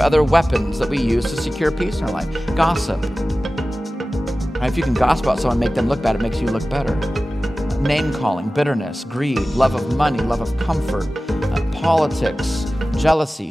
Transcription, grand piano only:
0.55 G3 A#3 D#4 A#4
0.97 G3 A#3 D#4 A#4
1.37 G3 A#3 D#4 A#4
1.92 G3 A#3 D#4 A#4
2.48 G#3 C4 D#4 A#4
3.17 G#3 C4 D#4 A#4
3.58 G#3 C4 D#4 A#4
4.13 G#3 C4 D#4 A#4
4.95 G3 A#3 D#4 A#4
5.37 G3 A#3 D#4 A#4
5.78 G3 A#3 D#4 A#4
6.33 G3 A#3 D#4 A#4
6.88 G#3 C4 D#4 A#4
7.57 G#3 C4 D#4 A#4
7.98 G#3 C4 D#4 A#4
9.35 G3 A#3 D#4 A#4
9.77 G3 A#3 D#4 A#4
10.18 G3 A#3 D#4 A#4
10.73 G3 A#3 D#4 A#4
11.28 G#3 C4 D#4 A#4
11.98 G#3 C4 D#4 A#4
12.38 G#3 C4 D#4 A#4
12.93 G#3 C4 D#4 A#4

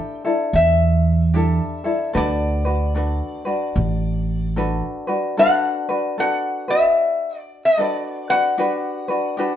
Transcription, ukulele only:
Already playing: D4 E4 G4 A4
0.25 D4 E4 A4
1.34 D4 E4 G4 A4
1.84 D4 E4 A4
2.13 D4 F#4 A4 B4
2.65 D4 F#4 B4
2.94 D4 F#4 A4 B4
3.45 D4 F#4 B4
4.56 D4 F#4 A4 B4
5.07 D4 F#4 B4
5.37 D4 F#4 A4 B4
5.89 D4 F#4 B4
6.18 D4 F#4 A4 B4
6.68 D4 F#4 B4
7.78 D4 F#4 A4 B4
8.30 D4 F#4 B4
8.58 D4 F#4 G4 B4
9.08 D4 F#4 B4
9.37 D4 F#4 G4 B4

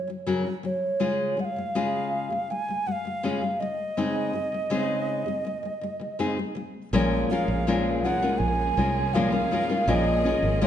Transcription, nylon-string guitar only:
0.07 C#3 F#3
0.26 C#3 F#3 C#4 F#4 A#4
0.44 C#3 F#3
0.63 C#3 F#3
1.00 C#3 G#3 C#4 F4 G#4
1.37 C#3 G#3
1.56 C#3 G#3
1.75 C#3 G#3 C#4 F4 G#4
2.30 C#3 G#3
2.50 C#3 G#3
2.68 C#3 G#3
2.86 C#3 G#3
3.05 C#3 G#3
3.23 C#3 G#3 C#4 F4 G#4
3.41 C#3 G#3
3.60 C#3 G#3
3.97 C#3 G#3 C4 D#4 G#4
4.33 C#3 G#3
4.52 C#3 G#3
4.70 C#3 G#3 C4 D#4 G#4
5.26 C#3 G#3
5.45 C#3 G#3
5.63 C#3 G#3
5.81 C#3 G#3
6.00 C#3 G#3
6.19 C#3 G#3 C4 D#4 G#4
6.37 C#3 G#3
6.55 C#3 G#3
6.93 A#2 F3 G#3 C#4 F4 A#4
7.31 G#3 C#4 F4 A#4
7.67 A#2 F3 G#3 C#4 F4 A#4
8.04 G#3 C#4 F4 A#4
8.22 G#3 C#4 F4 A#4
8.77 G#3 C#4 F4 A#4
9.14 A#2 F3 G#3 C#4 F4 A#4
9.32 G#3 C#4 F4 A#4
9.51 G#3 C#4 F4 A#4
9.69 G#3 C#4 F4 A#4
9.88 A#2 F3 G#3 C#4 F4 A#4
10.24 G#3 C#4 F4 A#4
10.61 A#2 F3 G#3 C#4 F4 A#4

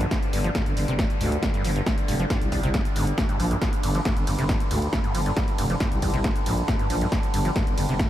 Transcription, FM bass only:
0.33 G1
0.66 G1
0.77 G1
0.88 G1
1.21 D2
1.64 G1
2.08 F1
2.41 C2
2.52 C2
2.63 C2
2.96 G1
3.40 A#1
3.83 G1
4.17 G1
4.27 G1
4.38 G1
4.71 D2
5.15 G1
5.59 F1
5.92 C2
6.02 C2
6.14 C2
6.46 A#1
6.90 A#1
7.34 G1
7.67 G1
7.78 G1
7.89 G1

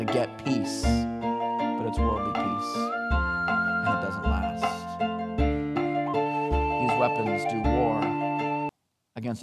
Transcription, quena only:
1.22 A#5
1.98 C6
2.16 D6
2.36 D6
2.93 F6
5.76 F5
6.07 C6
6.14 A5
6.51 A5
7.26 F5
7.45 G5
7.64 A5

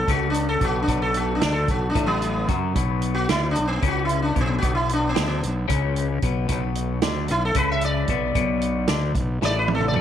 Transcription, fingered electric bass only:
0.08 C#2
0.61 B1
0.88 B1
1.44 D2
1.68 B1
1.95 A1
2.49 F#2
2.75 B1
3.30 D2
3.57 B1
3.82 C#2
4.36 B1
4.63 B1
5.16 D2
5.43 B1
5.70 C#2
6.23 B1
6.50 B1
7.03 D2
7.31 B1
7.55 C#2
8.09 B1
8.35 B1
8.89 D2
9.15 B1
9.42 A1
9.96 F#2

